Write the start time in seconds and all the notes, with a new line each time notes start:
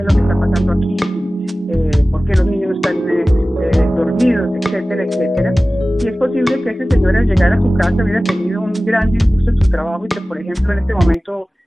0.07 F#1 F#3 G#3 C#4, kick, closed hi-hat
0.13 A3 E4 G#4
0.56 cross-stick, closed hi-hat, shaker
0.99 cross-stick, closed hi-hat
1.48 shaker
1.73 E1
1.93 E1, kick, closed hi-hat
2.34 E4, kick, closed hi-hat, shaker
2.39 B3
2.64 C#4 F#4
2.83 D#4 G#4, cross-stick, closed hi-hat
3.10 E4 A4
3.27 C2 F#4 B4, kick, shaker
3.56 G#4 C#5
3.71 C#2 F#3 B3, kick, closed hi-hat
3.75 E4 G#4 D#5
4.20 shaker
4.62 cross-stick, closed hi-hat
4.90 G#4 B4
5.08 B4 D#5, shaker
5.35 B1 C#5
5.57 G#1, kick, closed hi-hat
5.80 E4 G#4
6.00 shaker
6.47 cross-stick, closed hi-hat
6.91 F1 F#3 B3 D#4 E4, kick, shaker
6.95 F#4
7.35 F#1 F#3 A3 C#4, kick, closed hi-hat
7.41 E4 G#4
7.83 cross-stick, shaker
8.26 cross-stick, closed hi-hat
8.75 shaker
9.01 E1
9.20 E1, kick, closed hi-hat
9.61 kick, shaker
10.11 cross-stick, closed hi-hat
10.55 C2, shaker
10.99 C#2 F#3 B3 D#4, kick, closed hi-hat
11.04 E4 G#4